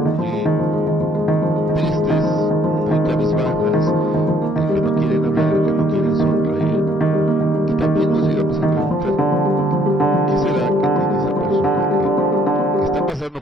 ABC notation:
X:1
M:4/4
L:1/16
Q:1/4=110
K:Eb
V:1 name="Felt piano" clef=bass
E, F, A, E, F, A, E, F, A, E, F, A, E, F, A, E, | F, A, E, F, A, E, F, A, E, F, A, E, F, A, E, F, | B, E, G, B, E, G, B, E, G, B, E, G, B, E, G, B, | E, G, B, E, G, B, E, G, B, E, G, B, E, G, B, E, |
D, F, G, D, F, G, D, F, G, D, F, G, D, F, G, D, | F, G, D, F, G, D, F, G, D, F, G, D, F, G, D, F, |]